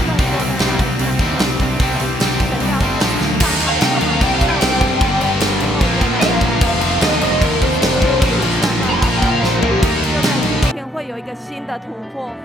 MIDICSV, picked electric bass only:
0, 0, Header, 1, 2, 480
1, 0, Start_track
1, 0, Key_signature, -3, "minor"
1, 0, Tempo, 401875
1, 217, Time_signature, 4, 2, 24, 8
1, 12797, End_track
2, 0, Start_track
2, 0, Title_t, "Picked electric bass"
2, 0, Program_c, 0, 34
2, 0, Note_on_c, 0, 35, 92
2, 166, Note_off_c, 0, 35, 0
2, 223, Note_on_c, 0, 36, 92
2, 408, Note_off_c, 0, 36, 0
2, 467, Note_on_c, 0, 36, 87
2, 651, Note_off_c, 0, 36, 0
2, 714, Note_on_c, 0, 36, 91
2, 896, Note_off_c, 0, 36, 0
2, 944, Note_on_c, 0, 36, 84
2, 1130, Note_off_c, 0, 36, 0
2, 1186, Note_on_c, 0, 36, 86
2, 1372, Note_off_c, 0, 36, 0
2, 1424, Note_on_c, 0, 39, 91
2, 1610, Note_off_c, 0, 39, 0
2, 1669, Note_on_c, 0, 36, 81
2, 1854, Note_off_c, 0, 36, 0
2, 1909, Note_on_c, 0, 36, 84
2, 2095, Note_off_c, 0, 36, 0
2, 2148, Note_on_c, 0, 36, 80
2, 2334, Note_off_c, 0, 36, 0
2, 2391, Note_on_c, 0, 36, 86
2, 2576, Note_off_c, 0, 36, 0
2, 2637, Note_on_c, 0, 36, 84
2, 2820, Note_off_c, 0, 36, 0
2, 2869, Note_on_c, 0, 36, 81
2, 3055, Note_off_c, 0, 36, 0
2, 3117, Note_on_c, 0, 36, 89
2, 3300, Note_off_c, 0, 36, 0
2, 3351, Note_on_c, 0, 31, 86
2, 3537, Note_off_c, 0, 31, 0
2, 3593, Note_on_c, 0, 34, 85
2, 3778, Note_off_c, 0, 34, 0
2, 3833, Note_on_c, 0, 38, 81
2, 4071, Note_off_c, 0, 38, 0
2, 4071, Note_on_c, 0, 39, 97
2, 4499, Note_off_c, 0, 39, 0
2, 4560, Note_on_c, 0, 48, 92
2, 4770, Note_off_c, 0, 48, 0
2, 4794, Note_on_c, 0, 39, 96
2, 5006, Note_off_c, 0, 39, 0
2, 5029, Note_on_c, 0, 36, 107
2, 5457, Note_off_c, 0, 36, 0
2, 5525, Note_on_c, 0, 36, 94
2, 5732, Note_off_c, 0, 36, 0
2, 5746, Note_on_c, 0, 43, 94
2, 5962, Note_off_c, 0, 43, 0
2, 5987, Note_on_c, 0, 31, 95
2, 6202, Note_off_c, 0, 31, 0
2, 6235, Note_on_c, 0, 31, 94
2, 6447, Note_off_c, 0, 31, 0
2, 6476, Note_on_c, 0, 31, 95
2, 6687, Note_off_c, 0, 31, 0
2, 6718, Note_on_c, 0, 33, 100
2, 6928, Note_off_c, 0, 33, 0
2, 6937, Note_on_c, 0, 34, 105
2, 7156, Note_off_c, 0, 34, 0
2, 7181, Note_on_c, 0, 46, 93
2, 7398, Note_off_c, 0, 46, 0
2, 7424, Note_on_c, 0, 34, 102
2, 7640, Note_off_c, 0, 34, 0
2, 7662, Note_on_c, 0, 34, 99
2, 7878, Note_off_c, 0, 34, 0
2, 7898, Note_on_c, 0, 29, 95
2, 8329, Note_off_c, 0, 29, 0
2, 8381, Note_on_c, 0, 39, 102
2, 8597, Note_off_c, 0, 39, 0
2, 8636, Note_on_c, 0, 29, 96
2, 8845, Note_off_c, 0, 29, 0
2, 8853, Note_on_c, 0, 39, 99
2, 9286, Note_off_c, 0, 39, 0
2, 9345, Note_on_c, 0, 29, 97
2, 9559, Note_off_c, 0, 29, 0
2, 9581, Note_on_c, 0, 36, 101
2, 9797, Note_off_c, 0, 36, 0
2, 9815, Note_on_c, 0, 34, 93
2, 10033, Note_off_c, 0, 34, 0
2, 10054, Note_on_c, 0, 34, 100
2, 10272, Note_off_c, 0, 34, 0
2, 10292, Note_on_c, 0, 34, 92
2, 10510, Note_off_c, 0, 34, 0
2, 10539, Note_on_c, 0, 29, 99
2, 10754, Note_off_c, 0, 29, 0
2, 10776, Note_on_c, 0, 34, 98
2, 10992, Note_off_c, 0, 34, 0
2, 11011, Note_on_c, 0, 46, 92
2, 11230, Note_off_c, 0, 46, 0
2, 11250, Note_on_c, 0, 34, 92
2, 11468, Note_off_c, 0, 34, 0
2, 11490, Note_on_c, 0, 34, 89
2, 11708, Note_off_c, 0, 34, 0
2, 11736, Note_on_c, 0, 39, 95
2, 12165, Note_off_c, 0, 39, 0
2, 12214, Note_on_c, 0, 48, 100
2, 12429, Note_off_c, 0, 48, 0
2, 12451, Note_on_c, 0, 34, 90
2, 12667, Note_off_c, 0, 34, 0
2, 12689, Note_on_c, 0, 36, 101
2, 12797, Note_off_c, 0, 36, 0
2, 12797, End_track
0, 0, End_of_file